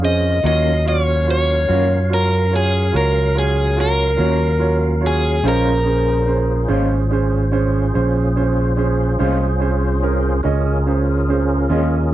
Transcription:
Already playing: F2 C#4 F4 G#4 A#4
0.02 C#4 G#4 C5 D#5
0.43 D#2 D#3 F#3 A#3 C#4 F4 F#4 A#4 C#5 D#5 F5
0.85 F4 F#4 C#5
1.27 F4 F#4 C#5
1.31 C#5
1.68 F#2 D#3 A#3 C#4 F4 F#4 C#5
2.09 F4 F#4 C#5
2.14 A#4
2.51 F4 F#4 C#5
2.56 G#4
2.92 C#2 F4 F#4 C#5
2.97 A#4
3.35 F4 F#4 C#5
3.39 G#4
3.76 F4 F#4 C#5
3.81 A#4
4.17 D#2 D#3 A#3 C#4 F4 F#4 C#5
4.59 F4 F#4 C#5
5.01 F4 F#4 C#5
5.07 G#4
5.43 A#1 A#2 G#3 C#4 F4 G#4 C5
5.48 A#4
5.84 C#4 G#4 C5
6.26 C#4 G#4 C5
6.68 G#1 A#2 G#3 C#4 F4 G#4 C5
7.11 C#4 G#4 C5
7.52 C#4 G#4 C5
7.94 A#1 C#4 G#4 C5
8.36 C#4 G#4 C5
8.77 C#4 G#4 C5
9.19 C2 A#2 G#3 C#4 F4 G#4 C5
9.60 C#4 G#4 C5
10.02 C#4 G#4 A#4
10.43 C#2 C#4 F4 G#4 A#4 D#5
10.86 C#4 G#4 C5
11.29 C#4 G#4 C5
11.70 D#2 A#2 G#3 C#4 F4 G#4 D#5

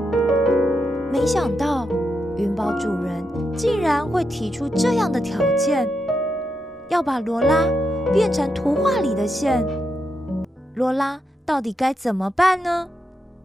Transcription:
Already playing: D#2 G#3 G#4
0.13 A#4
0.29 C#5
0.46 C#4 F#4 B4
1.17 D#2 B4
1.90 F3 A#4
2.62 C#4 F4 F5 C#6
2.69 F6
3.34 D#2
3.67 G#4
4.04 A#2
4.73 F#3 A#3 D#4 A#4
5.40 C#5
6.08 D#5
7.41 D#2 C#5
8.06 F#3 B4
8.76 G#3 F#4 C#5
9.47 D#2 D#5
10.28 F#3

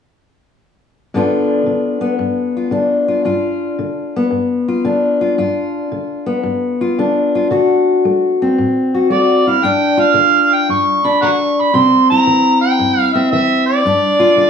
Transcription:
1.14 G2 D3 B3 D4 F4
1.66 D3
2.01 B3
2.19 G2
2.57 F4
2.71 D3 D4
3.08 F4
3.25 G2 F4
3.79 D3
4.16 B3
4.30 G2
4.68 F4
4.85 D3 D4
5.21 F4
5.38 G2 F4
5.92 D3
6.26 B3
6.43 G2
6.81 F4
6.98 D3 D4
7.35 F4
7.51 D3 F#4
8.05 A3
8.42 C4
8.58 A2
8.94 F#4
9.10 A3 F#4 D5
9.47 E4 F5
9.63 G2 D4 G5
9.97 F4 F5
10.14 D3
10.54 G5
10.69 G2 C#6
11.05 D4 B5
11.22 D3 F#5 A#5 C#6
11.61 B5
11.74 C3 C4 C6
12.10 E4 A#5
12.27 E3
12.61 G5
12.79 G2
13.00 F5
13.13 C4 E5
13.31 E3 E5
13.66 D5
13.85 G2 D4
14.20 F4
14.37 D3

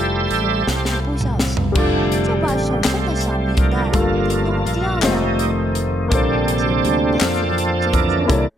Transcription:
Already playing: F1 G3 A3 E4 F4 G4 A4 C5 E5
0.31 A1, closed hi-hat
0.67 C2, snare
0.85 snare
1.21 mid tom
1.39 snare
1.57 floor tom
1.72 F1 G3 D4, kick, crash
1.76 C3 D3 G3 A3 D4 F4 A4
2.12 closed hi-hat
2.48 A1, closed hi-hat
2.84 C2 G3 A3, snare, clap, closed hi-hat
2.88 C4
3.21 closed hi-hat
3.57 D3 F3 A#3, kick, closed hi-hat
3.92 G1 G2 G3 A3 A#3 F4 A4, kick, closed hi-hat
4.00 A#3
4.30 closed hi-hat
4.66 A#1 A#3, closed hi-hat
5.01 F1 C3 D#3 G3 G#3 A3 D#4 F4 C5, snare, clap, closed hi-hat
5.07 A3
5.39 closed hi-hat
5.75 closed hi-hat
6.08 A#1 A#2 C3 D3 G3 A#3 C4 D4 A4, kick, closed hi-hat
6.12 D4 A4 C5
6.48 closed hi-hat
6.85 D2, closed hi-hat
7.19 F2 F3 C4, snare, clap, closed hi-hat
7.58 closed hi-hat
7.93 D3 E3 A#3, kick, closed hi-hat
8.26 C3 E3 A#3 E4, closed hi-hat
8.30 C2 A#3 D4 A4 C#5, kick
8.39 D5

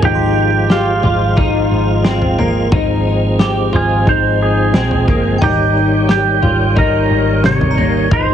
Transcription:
Already playing: F3 G#3
0.02 G#1 D#4 F4 G4, floor tom
0.15 C6
0.70 F4 G4, snare
1.03 G#1 F4, floor tom
1.37 D#4, kick, floor tom
1.71 G#1
2.04 C4, snare
2.22 floor tom
2.38 A#3 A#5, floor tom
2.72 G#1 F3 C4 D#4, kick, floor tom
3.39 G4, snare
3.73 G#1 F4 G#4, floor tom
4.07 G#1 D#4 C5, kick
4.42 G#4
4.74 A#1 C4, snare
4.91 floor tom
5.08 G1 A#3, kick, floor tom
5.38 G#1 D#3 G3 D#4 C#5 G5, floor tom
5.43 G4 A#5
6.09 G4, snare
6.42 G#1 F4, floor tom
6.76 D#4 A#4, kick, floor tom
7.11 G#1
7.44 C3 C#5, snare
7.61 floor tom
7.71 A#5
7.77 A#3, floor tom
8.11 G#1 F3 G#3 D#4 C5, kick, floor tom

